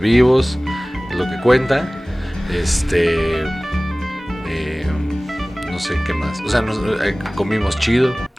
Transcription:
0.00 steel-string acoustic guitar F3 B3 F4 G4, muted upright bass stroke
0.11 upright bass C2, steel-string acoustic guitar G2 D3 F3 B3 F4 G4
0.28 steel-string acoustic guitar F3 B3 F4 G4
0.38 upright bass D2, steel-string acoustic guitar D3 F#3 C4 D4 A4
0.55 steel-string acoustic guitar C4 D4 A4
0.66 steel-string acoustic guitar D3 F#3 C4 D4 A4, clean electric guitar B5
0.83 steel-string acoustic guitar C4 D4 A4, clean electric guitar A5, muted upright bass stroke
0.94 upright bass A1, steel-string acoustic guitar F#3 C4 D4 A4, clean electric guitar B5
1.11 steel-string acoustic guitar C4 D4 A4, clean electric guitar A5
1.20 steel-string acoustic guitar D3 F#3 C4 D4 A4, clean electric guitar F#5
1.39 steel-string acoustic guitar C4 D4 A4, clean electric guitar E5, muted upright bass stroke
1.50 upright bass A1, steel-string acoustic guitar A2 E3 G3 C#4 E4 A4, clean electric guitar E5
1.67 steel-string acoustic guitar G3 C#4 E4 A4
1.78 steel-string acoustic guitar A2 E3 G3 C#4 E4 A4
1.95 steel-string acoustic guitar G3 C#4 E4 A4, muted upright bass stroke
2.05 upright bass E1, steel-string acoustic guitar G3 C#4 E4 A4
2.23 steel-string acoustic guitar G3 C#4 E4 A4
2.33 steel-string acoustic guitar A2 E3 G3 C#4 E4 A4
2.50 steel-string acoustic guitar G3 C#4 E4 A4, muted upright bass stroke
2.61 upright bass D2, steel-string acoustic guitar D3 F#3 C4 D4 A4
2.78 steel-string acoustic guitar C4 D4 A4
2.89 steel-string acoustic guitar D3 F#3 C4 D4 A4
3.06 steel-string acoustic guitar C4 D4 A4, clean electric guitar E5, muted upright bass stroke
3.16 upright bass A1, steel-string acoustic guitar F#3 C4 D4 A4, clean electric guitar D5
3.33 steel-string acoustic guitar C4 D4 A4, clean electric guitar E5
3.44 steel-string acoustic guitar D3 F#3 C4 D4 A4, clean electric guitar F#5
3.61 steel-string acoustic guitar C4 D4 A4, clean electric guitar D5, muted upright bass stroke
3.72 upright bass D2, steel-string acoustic guitar D3 F#3 C4 D4 A4, clean electric guitar D5
3.89 steel-string acoustic guitar C4 D4 A4, clean electric guitar C5
4.00 steel-string acoustic guitar D3 F#3 C4 D4 A4, clean electric guitar C5
4.17 steel-string acoustic guitar C4 D4 A4, clean electric guitar B4, muted upright bass stroke
4.27 upright bass A1, steel-string acoustic guitar F#3 C4 D4 A4, clean electric guitar A4
4.44 steel-string acoustic guitar C4 D4 A4, clean electric guitar C5
4.55 steel-string acoustic guitar D3 F#3 C4 D4 A4
4.71 steel-string acoustic guitar C4 D4 A4, muted upright bass stroke
4.82 upright bass D2, steel-string acoustic guitar D3 F#3 C4 D4 A4
4.99 steel-string acoustic guitar C4 D4 A4
5.10 steel-string acoustic guitar D3 F#3 C4 D4 A4
5.27 steel-string acoustic guitar C4 D4 A4, clean electric guitar E5, muted upright bass stroke
5.38 upright bass A1, steel-string acoustic guitar F#3 C4 D4 A4, clean electric guitar D5
5.55 steel-string acoustic guitar C4 D4 A4, clean electric guitar E5
5.66 steel-string acoustic guitar D3 F#3 C4 D4 A4, clean electric guitar F#5
5.82 steel-string acoustic guitar C4 D4 A4, clean electric guitar D5, muted upright bass stroke
5.93 upright bass D2, steel-string acoustic guitar D3 F#3 C4 D4 A4, clean electric guitar D5
6.10 steel-string acoustic guitar C4 D4 A4, clean electric guitar C5
6.21 steel-string acoustic guitar D3 F#3 C4 D4 A4, clean electric guitar C5
6.38 steel-string acoustic guitar C4 D4 A4, clean electric guitar B4, muted upright bass stroke
6.49 upright bass B1, steel-string acoustic guitar F#3 C4 D4 A4, clean electric guitar A4
6.66 steel-string acoustic guitar C4 D4 A4, clean electric guitar C5, muted upright bass stroke
6.77 upright bass A1, steel-string acoustic guitar D3 F#3 C4 D4 A4
6.94 steel-string acoustic guitar C4 D4 A4, muted upright bass stroke
7.05 upright bass G1, steel-string acoustic guitar G2 D3 F3 B3 F4 G4
7.22 steel-string acoustic guitar F3 B3 F4 G4
7.33 steel-string acoustic guitar G2 D3 F3 B3 F4 G4
7.50 steel-string acoustic guitar F3 B3 F4 G4, clean electric guitar E5, muted upright bass stroke
7.61 upright bass D2, steel-string acoustic guitar F3 B3 F4 G4, clean electric guitar D5
7.77 steel-string acoustic guitar F3 B3 F4 G4, clean electric guitar E5
7.87 steel-string acoustic guitar G2 D3 F3 B3, clean electric guitar F5
7.91 steel-string acoustic guitar F4 G4
8.04 steel-string acoustic guitar B3 F4 G4, clean electric guitar D5, muted upright bass stroke
8.08 steel-string acoustic guitar F3
8.15 upright bass G1, steel-string acoustic guitar G2 D3 F3 B3 F4 G4, clean electric guitar D5

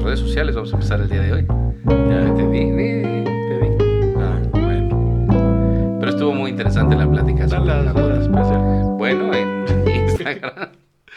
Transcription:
Already playing: picked electric bass A#1, reed electric piano A#2 G#3 C#4 A#4, nylon-string guitar A#4
0.73 picked electric bass G1
1.11 picked electric bass F1
1.49 picked electric bass A#1
1.84 picked electric bass C2, reed electric piano A#2 G#3 C#4
1.89 nylon-string guitar C#4, reed electric piano A#4
2.10 picked electric bass B1
2.19 reed electric piano A#2 G#3
2.25 picked electric bass A#1, reed electric piano C#4 A#4
3.04 nylon-string guitar F4
3.26 nylon-string guitar A#4
3.61 picked electric bass G#1
3.80 nylon-string guitar G#4
4.02 nylon-string guitar G4
4.15 picked electric bass A#1
4.53 picked electric bass G#1, nylon-string guitar F4
4.91 picked electric bass A#1
5.24 reed electric piano A2 G3
5.29 picked electric bass A1, reed electric piano C4, nylon-string guitar E4
5.35 reed electric piano B4
6.07 nylon-string guitar D4
6.65 picked electric bass G1
6.76 reed electric piano D3 C4
6.81 picked electric bass D2, reed electric piano D#3
6.87 reed electric piano F#4
7.19 picked electric bass C2
7.57 picked electric bass C2
7.95 picked electric bass G#1, nylon-string guitar D4
8.29 picked electric bass G1, reed electric piano G3 D4
8.36 reed electric piano B4 F#5
9.11 nylon-string guitar F#4
9.33 nylon-string guitar B4
9.69 picked electric bass F#1
9.86 nylon-string guitar A4

